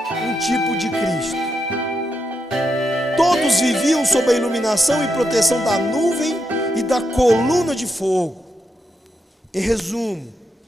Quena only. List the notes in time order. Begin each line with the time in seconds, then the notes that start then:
0.03 B5
0.13 G5
0.93 E5
1.32 G5
2.50 E5
3.31 G5
3.74 E5
3.95 G5
4.14 E5
4.54 E5